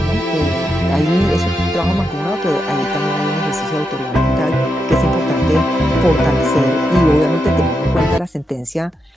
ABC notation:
X:1
M:4/4
L:1/16
Q:1/4=117
K:C
V:1 name="Clean electric guitar"
z16 | z16 | [EGBe]2 z [EGBe] z2 [EGBe] [EGBg] z6 [EGBe] [EGBe] | [EGBe]2 z [EGBe] z2 [EGBe] [EGBg] z2 [EGBe] [EGBg] z2 [EAce] [EAce] |]
V:2 name="Violin section"
[Ee]8 [Ff]8 | [Gg]16 | [G,Ec]16- | [G,Ec]12- [G,Ec]2 [CAe]2 |]
V:3 name="Grand piano"
z16 | z16 | [C,CEc]4 z2 [C,CEc]3 z2 [C,CEc]3 z2 | [C,CEB] z [C,CEc]3 z [C,CEc]4- [C,CEc] z3 [F,CEA]2 |]
V:4 name="String section"
[F,CGA]16 | [G,DFB]16 | [C,G,CE]16- | [C,G,CE]12- [C,G,CE]2 [F,CEA]2 |]
V:5 name="Fingered electric bass" clef=bass
F,,,2 z F,, z F,,, F,,2 z F,,, F,,2 F,, z F,, ^F,,, | z16 | C,,2 z C, z2 C,,2 z2 E,,2 z D,, _B,,, =B,,, | C,,2 z C, z2 C,,2 z2 E,,2 z C,, F,,, E,,, |]